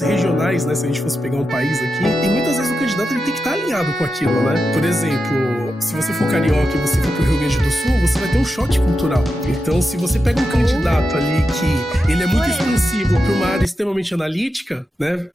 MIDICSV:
0, 0, Header, 1, 6, 480
1, 0, Start_track
1, 0, Tempo, 555556
1, 1763, Time_signature, 4, 2, 24, 8
1, 11794, End_track
2, 0, Start_track
2, 0, Title_t, "Muted trumpet"
2, 0, Program_c, 0, 59
2, 1294, Note_on_c, 0, 69, 93
2, 1735, Note_off_c, 0, 69, 0
2, 1770, Note_on_c, 0, 76, 105
2, 2247, Note_on_c, 0, 73, 96
2, 2260, Note_off_c, 0, 76, 0
2, 2729, Note_on_c, 0, 71, 104
2, 2742, Note_off_c, 0, 73, 0
2, 3204, Note_off_c, 0, 71, 0
2, 3209, Note_on_c, 0, 66, 94
2, 3653, Note_off_c, 0, 66, 0
2, 3687, Note_on_c, 0, 73, 87
2, 3908, Note_off_c, 0, 73, 0
2, 3926, Note_on_c, 0, 69, 83
2, 4148, Note_off_c, 0, 69, 0
2, 4164, Note_on_c, 0, 66, 78
2, 4387, Note_off_c, 0, 66, 0
2, 4405, Note_on_c, 0, 68, 74
2, 4858, Note_off_c, 0, 68, 0
2, 5133, Note_on_c, 0, 64, 86
2, 5611, Note_on_c, 0, 73, 96
2, 5624, Note_off_c, 0, 64, 0
2, 6090, Note_on_c, 0, 71, 98
2, 6103, Note_off_c, 0, 73, 0
2, 6570, Note_on_c, 0, 69, 99
2, 6583, Note_off_c, 0, 71, 0
2, 7046, Note_off_c, 0, 69, 0
2, 7050, Note_on_c, 0, 69, 83
2, 7408, Note_off_c, 0, 69, 0
2, 8967, Note_on_c, 0, 69, 90
2, 9447, Note_on_c, 0, 76, 98
2, 9460, Note_off_c, 0, 69, 0
2, 9925, Note_off_c, 0, 76, 0
2, 9929, Note_on_c, 0, 71, 94
2, 10409, Note_on_c, 0, 78, 113
2, 10422, Note_off_c, 0, 71, 0
2, 10892, Note_on_c, 0, 66, 95
2, 10905, Note_off_c, 0, 78, 0
2, 11367, Note_off_c, 0, 66, 0
2, 11374, Note_on_c, 0, 73, 93
2, 11794, Note_off_c, 0, 73, 0
2, 11794, End_track
3, 0, Start_track
3, 0, Title_t, "Grand piano"
3, 0, Program_c, 1, 0
3, 0, Control_c, 1, 64, 127
3, 0, Note_on_c, 1, 47, 78
3, 0, Note_on_c, 1, 61, 53
3, 0, Note_on_c, 1, 62, 67
3, 0, Note_on_c, 1, 66, 71
3, 0, Note_on_c, 1, 69, 73
3, 0, Note_on_c, 1, 73, 88
3, 1723, Note_off_c, 1, 47, 0
3, 1728, Note_off_c, 1, 66, 0
3, 1731, Note_off_c, 1, 69, 0
3, 1733, Note_off_c, 1, 73, 0
3, 1747, Note_off_c, 1, 62, 0
3, 1754, Note_on_c, 1, 52, 65
3, 1760, Note_on_c, 1, 62, 63
3, 1765, Note_on_c, 1, 66, 59
3, 1770, Note_on_c, 1, 68, 59
3, 1774, Control_c, 1, 64, 0
3, 1775, Note_on_c, 1, 71, 72
3, 1776, Note_off_c, 1, 61, 0
3, 1929, Control_c, 1, 64, 127
3, 3644, Note_off_c, 1, 52, 0
3, 3647, Note_off_c, 1, 62, 0
3, 3649, Note_off_c, 1, 66, 0
3, 3652, Note_off_c, 1, 68, 0
3, 3654, Note_off_c, 1, 71, 0
3, 3671, Note_on_c, 1, 45, 60
3, 3676, Note_on_c, 1, 60, 48
3, 3682, Note_on_c, 1, 64, 59
3, 3686, Note_on_c, 1, 68, 61
3, 3692, Control_c, 1, 64, 0
3, 3692, Note_on_c, 1, 71, 68
3, 3734, Note_on_c, 1, 61, 58
3, 3749, Note_off_c, 1, 60, 0
3, 3843, Control_c, 1, 64, 127
3, 5323, Note_off_c, 1, 45, 0
3, 5329, Note_off_c, 1, 64, 0
3, 5331, Note_off_c, 1, 68, 0
3, 5334, Note_off_c, 1, 71, 0
3, 5349, Note_off_c, 1, 61, 0
3, 5359, Note_on_c, 1, 45, 46
3, 5362, Note_on_c, 1, 61, 41
3, 5364, Note_on_c, 1, 64, 43
3, 5366, Note_on_c, 1, 68, 43
3, 5370, Note_on_c, 1, 71, 52
3, 5579, Note_off_c, 1, 61, 0
3, 5592, Note_on_c, 1, 61, 66
3, 5598, Note_on_c, 1, 62, 55
3, 5601, Note_off_c, 1, 45, 0
3, 5603, Note_off_c, 1, 64, 0
3, 5604, Note_off_c, 1, 68, 0
3, 5606, Note_off_c, 1, 71, 0
3, 5606, Note_on_c, 1, 66, 63
3, 5613, Note_on_c, 1, 69, 72
3, 5614, Control_c, 1, 64, 0
3, 5760, Control_c, 1, 64, 127
3, 7483, Note_off_c, 1, 61, 0
3, 7486, Note_off_c, 1, 62, 0
3, 7490, Note_off_c, 1, 66, 0
3, 7493, Note_off_c, 1, 69, 0
3, 7509, Note_on_c, 1, 61, 77
3, 7515, Note_on_c, 1, 62, 68
3, 7522, Note_on_c, 1, 66, 67
3, 7529, Note_on_c, 1, 69, 87
3, 9401, Note_off_c, 1, 61, 0
3, 9404, Note_off_c, 1, 62, 0
3, 9408, Note_off_c, 1, 66, 0
3, 9411, Note_off_c, 1, 69, 0
3, 9431, Note_on_c, 1, 59, 65
3, 9438, Note_on_c, 1, 62, 61
3, 9444, Note_on_c, 1, 66, 58
3, 9451, Note_on_c, 1, 68, 79
3, 9455, Control_c, 1, 64, 0
3, 9587, Control_c, 1, 64, 127
3, 11322, Note_off_c, 1, 59, 0
3, 11326, Note_off_c, 1, 62, 0
3, 11329, Note_off_c, 1, 66, 0
3, 11332, Note_off_c, 1, 68, 0
3, 11353, Note_on_c, 1, 59, 66
3, 11360, Note_on_c, 1, 61, 62
3, 11367, Note_on_c, 1, 64, 57
3, 11373, Note_on_c, 1, 80, 71
3, 11375, Control_c, 1, 64, 0
3, 11500, Control_c, 1, 64, 127
3, 11794, Note_off_c, 1, 59, 0
3, 11794, Note_off_c, 1, 61, 0
3, 11794, Note_off_c, 1, 64, 0
3, 11794, Note_off_c, 1, 80, 0
3, 11794, End_track
4, 0, Start_track
4, 0, Title_t, "Upright bass"
4, 0, Program_c, 2, 32
4, 5605, Note_on_c, 2, 35, 101
4, 5716, Note_off_c, 2, 35, 0
4, 5993, Note_on_c, 2, 47, 89
4, 6062, Note_off_c, 2, 47, 0
4, 6234, Note_on_c, 2, 35, 89
4, 6302, Note_off_c, 2, 35, 0
4, 6474, Note_on_c, 2, 35, 79
4, 6542, Note_off_c, 2, 35, 0
4, 6807, Note_on_c, 2, 35, 87
4, 6988, Note_off_c, 2, 35, 0
4, 7193, Note_on_c, 2, 47, 95
4, 7261, Note_off_c, 2, 47, 0
4, 7435, Note_on_c, 2, 33, 84
4, 7502, Note_off_c, 2, 33, 0
4, 7524, Note_on_c, 2, 35, 100
4, 7636, Note_off_c, 2, 35, 0
4, 7912, Note_on_c, 2, 47, 92
4, 7981, Note_off_c, 2, 47, 0
4, 8154, Note_on_c, 2, 35, 88
4, 8222, Note_off_c, 2, 35, 0
4, 8393, Note_on_c, 2, 35, 85
4, 8462, Note_off_c, 2, 35, 0
4, 8724, Note_on_c, 2, 35, 83
4, 8905, Note_off_c, 2, 35, 0
4, 9113, Note_on_c, 2, 47, 93
4, 9181, Note_off_c, 2, 47, 0
4, 9355, Note_on_c, 2, 38, 90
4, 9423, Note_off_c, 2, 38, 0
4, 9445, Note_on_c, 2, 40, 99
4, 9557, Note_off_c, 2, 40, 0
4, 9836, Note_on_c, 2, 52, 90
4, 9903, Note_off_c, 2, 52, 0
4, 10076, Note_on_c, 2, 40, 85
4, 10143, Note_off_c, 2, 40, 0
4, 10316, Note_on_c, 2, 40, 79
4, 10384, Note_off_c, 2, 40, 0
4, 10649, Note_on_c, 2, 40, 88
4, 10828, Note_off_c, 2, 40, 0
4, 11036, Note_on_c, 2, 52, 100
4, 11103, Note_off_c, 2, 52, 0
4, 11272, Note_on_c, 2, 32, 97
4, 11341, Note_off_c, 2, 32, 0
4, 11366, Note_on_c, 2, 33, 104
4, 11477, Note_off_c, 2, 33, 0
4, 11754, Note_on_c, 2, 45, 97
4, 11794, Note_off_c, 2, 45, 0
4, 11794, End_track
5, 0, Start_track
5, 0, Title_t, "Muted upright bass strokes"
5, 5849, Note_on_c, 9, 29, 44
5, 5936, Note_off_c, 9, 29, 0
5, 6087, Note_on_c, 9, 29, 45
5, 6174, Note_off_c, 9, 29, 0
5, 7766, Note_on_c, 9, 29, 47
5, 7852, Note_off_c, 9, 29, 0
5, 8005, Note_on_c, 9, 29, 44
5, 8091, Note_off_c, 9, 29, 0
5, 9684, Note_on_c, 9, 29, 46
5, 9770, Note_off_c, 9, 29, 0
5, 9926, Note_on_c, 9, 29, 45
5, 10012, Note_off_c, 9, 29, 0
5, 11609, Note_on_c, 9, 29, 49
5, 11695, Note_off_c, 9, 29, 0
5, 11794, End_track
6, 0, Start_track
6, 0, Title_t, "Drums"
6, 5602, Note_on_c, 9, 42, 73
6, 5603, Note_on_c, 9, 36, 121
6, 5688, Note_off_c, 9, 42, 0
6, 5689, Note_off_c, 9, 36, 0
6, 5750, Note_on_c, 9, 42, 38
6, 5837, Note_off_c, 9, 42, 0
6, 5842, Note_on_c, 9, 42, 56
6, 5929, Note_off_c, 9, 42, 0
6, 5991, Note_on_c, 9, 36, 98
6, 5993, Note_on_c, 9, 42, 62
6, 6078, Note_off_c, 9, 36, 0
6, 6080, Note_off_c, 9, 42, 0
6, 6082, Note_on_c, 9, 38, 92
6, 6084, Note_on_c, 9, 42, 60
6, 6092, Note_on_c, 9, 39, 73
6, 6169, Note_off_c, 9, 38, 0
6, 6170, Note_off_c, 9, 42, 0
6, 6178, Note_off_c, 9, 39, 0
6, 6237, Note_on_c, 9, 42, 51
6, 6323, Note_off_c, 9, 42, 0
6, 6325, Note_on_c, 9, 42, 68
6, 6412, Note_off_c, 9, 42, 0
6, 6474, Note_on_c, 9, 42, 56
6, 6561, Note_off_c, 9, 42, 0
6, 6562, Note_on_c, 9, 42, 63
6, 6565, Note_on_c, 9, 36, 89
6, 6649, Note_off_c, 9, 42, 0
6, 6651, Note_off_c, 9, 36, 0
6, 6714, Note_on_c, 9, 42, 61
6, 6801, Note_off_c, 9, 42, 0
6, 6804, Note_on_c, 9, 42, 78
6, 6805, Note_on_c, 9, 36, 78
6, 6891, Note_off_c, 9, 42, 0
6, 6892, Note_off_c, 9, 36, 0
6, 6953, Note_on_c, 9, 42, 53
6, 7039, Note_off_c, 9, 42, 0
6, 7044, Note_on_c, 9, 38, 123
6, 7044, Note_on_c, 9, 42, 69
6, 7054, Note_on_c, 9, 39, 101
6, 7131, Note_off_c, 9, 38, 0
6, 7131, Note_off_c, 9, 42, 0
6, 7140, Note_off_c, 9, 39, 0
6, 7192, Note_on_c, 9, 36, 89
6, 7198, Note_on_c, 9, 42, 55
6, 7278, Note_off_c, 9, 36, 0
6, 7284, Note_off_c, 9, 42, 0
6, 7285, Note_on_c, 9, 42, 67
6, 7371, Note_off_c, 9, 42, 0
6, 7432, Note_on_c, 9, 42, 47
6, 7519, Note_off_c, 9, 42, 0
6, 7522, Note_on_c, 9, 36, 121
6, 7522, Note_on_c, 9, 42, 72
6, 7608, Note_off_c, 9, 36, 0
6, 7608, Note_off_c, 9, 42, 0
6, 7672, Note_on_c, 9, 42, 40
6, 7759, Note_off_c, 9, 42, 0
6, 7764, Note_on_c, 9, 42, 52
6, 7851, Note_off_c, 9, 42, 0
6, 7910, Note_on_c, 9, 36, 102
6, 7912, Note_on_c, 9, 42, 61
6, 7997, Note_off_c, 9, 36, 0
6, 7998, Note_off_c, 9, 42, 0
6, 8000, Note_on_c, 9, 38, 100
6, 8001, Note_on_c, 9, 42, 62
6, 8009, Note_on_c, 9, 39, 72
6, 8086, Note_off_c, 9, 38, 0
6, 8088, Note_off_c, 9, 42, 0
6, 8096, Note_off_c, 9, 39, 0
6, 8155, Note_on_c, 9, 42, 49
6, 8241, Note_off_c, 9, 42, 0
6, 8242, Note_on_c, 9, 42, 67
6, 8328, Note_off_c, 9, 42, 0
6, 8391, Note_on_c, 9, 42, 57
6, 8477, Note_off_c, 9, 42, 0
6, 8479, Note_on_c, 9, 42, 66
6, 8565, Note_off_c, 9, 42, 0
6, 8629, Note_on_c, 9, 42, 62
6, 8716, Note_off_c, 9, 42, 0
6, 8719, Note_on_c, 9, 42, 81
6, 8805, Note_off_c, 9, 42, 0
6, 8870, Note_on_c, 9, 42, 52
6, 8871, Note_on_c, 9, 36, 93
6, 8957, Note_off_c, 9, 36, 0
6, 8957, Note_off_c, 9, 42, 0
6, 8961, Note_on_c, 9, 38, 123
6, 8961, Note_on_c, 9, 42, 66
6, 8970, Note_on_c, 9, 39, 99
6, 9047, Note_off_c, 9, 38, 0
6, 9047, Note_off_c, 9, 42, 0
6, 9057, Note_off_c, 9, 39, 0
6, 9111, Note_on_c, 9, 36, 91
6, 9114, Note_on_c, 9, 42, 63
6, 9197, Note_off_c, 9, 36, 0
6, 9200, Note_off_c, 9, 42, 0
6, 9202, Note_on_c, 9, 42, 63
6, 9203, Note_on_c, 9, 36, 84
6, 9289, Note_off_c, 9, 36, 0
6, 9289, Note_off_c, 9, 42, 0
6, 9353, Note_on_c, 9, 42, 50
6, 9439, Note_off_c, 9, 42, 0
6, 9443, Note_on_c, 9, 36, 113
6, 9444, Note_on_c, 9, 42, 72
6, 9530, Note_off_c, 9, 36, 0
6, 9530, Note_off_c, 9, 42, 0
6, 9593, Note_on_c, 9, 42, 38
6, 9679, Note_off_c, 9, 42, 0
6, 9685, Note_on_c, 9, 42, 57
6, 9772, Note_off_c, 9, 42, 0
6, 9833, Note_on_c, 9, 36, 91
6, 9835, Note_on_c, 9, 42, 62
6, 9919, Note_off_c, 9, 36, 0
6, 9922, Note_off_c, 9, 42, 0
6, 9925, Note_on_c, 9, 38, 93
6, 9926, Note_on_c, 9, 42, 60
6, 9934, Note_on_c, 9, 39, 74
6, 10011, Note_off_c, 9, 38, 0
6, 10013, Note_off_c, 9, 42, 0
6, 10021, Note_off_c, 9, 39, 0
6, 10079, Note_on_c, 9, 42, 53
6, 10166, Note_off_c, 9, 42, 0
6, 10168, Note_on_c, 9, 42, 74
6, 10254, Note_off_c, 9, 42, 0
6, 10315, Note_on_c, 9, 42, 55
6, 10401, Note_off_c, 9, 42, 0
6, 10403, Note_on_c, 9, 42, 62
6, 10407, Note_on_c, 9, 36, 92
6, 10490, Note_off_c, 9, 42, 0
6, 10494, Note_off_c, 9, 36, 0
6, 10557, Note_on_c, 9, 42, 54
6, 10643, Note_off_c, 9, 42, 0
6, 10644, Note_on_c, 9, 42, 83
6, 10647, Note_on_c, 9, 36, 91
6, 10731, Note_off_c, 9, 42, 0
6, 10734, Note_off_c, 9, 36, 0
6, 10795, Note_on_c, 9, 42, 52
6, 10882, Note_off_c, 9, 42, 0
6, 10887, Note_on_c, 9, 38, 119
6, 10887, Note_on_c, 9, 42, 68
6, 10896, Note_on_c, 9, 39, 99
6, 10973, Note_off_c, 9, 38, 0
6, 10973, Note_off_c, 9, 42, 0
6, 10983, Note_off_c, 9, 39, 0
6, 11033, Note_on_c, 9, 36, 90
6, 11036, Note_on_c, 9, 42, 60
6, 11120, Note_off_c, 9, 36, 0
6, 11122, Note_off_c, 9, 42, 0
6, 11125, Note_on_c, 9, 42, 62
6, 11211, Note_off_c, 9, 42, 0
6, 11273, Note_on_c, 9, 42, 49
6, 11360, Note_off_c, 9, 42, 0
6, 11364, Note_on_c, 9, 36, 113
6, 11365, Note_on_c, 9, 42, 70
6, 11451, Note_off_c, 9, 36, 0
6, 11451, Note_off_c, 9, 42, 0
6, 11514, Note_on_c, 9, 42, 38
6, 11600, Note_off_c, 9, 42, 0
6, 11605, Note_on_c, 9, 42, 59
6, 11606, Note_on_c, 9, 38, 55
6, 11692, Note_off_c, 9, 38, 0
6, 11692, Note_off_c, 9, 42, 0
6, 11753, Note_on_c, 9, 36, 96
6, 11756, Note_on_c, 9, 42, 61
6, 11794, Note_off_c, 9, 36, 0
6, 11794, Note_off_c, 9, 42, 0
6, 11794, End_track
0, 0, End_of_file